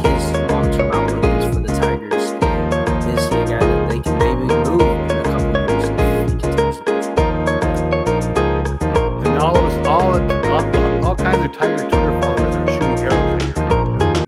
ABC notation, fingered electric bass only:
X:1
M:4/4
L:1/16
Q:1/4=101
K:Bbm
V:1 name="Fingered electric bass" clef=bass
E,,3 D,,3 A,,,2 B,,,3 D,,2 z3 | E,,3 E,,3 B,,,2 D,,3 E,, B,,,2 E,,2 | E,,3 D,,3 A,,,2 B,,,3 D,,2 z3 | E,,3 E,,3 B,,,2 D,,3 E,, B,,,2 E,,2 |
E,,3 D,,3 A,,,2 B,,,3 D,,2 z3 | E,,3 E,,3 B,,,2 D,,3 E,, B,,,2 E,,2 |]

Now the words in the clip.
his long term outlook is for the Tigers? And is he a guy that they could maybe move in a couple years if he continues to pitch well? And all of us, all, all all kinds of Tiger Twitter followers are shooting arrows at you right now, John.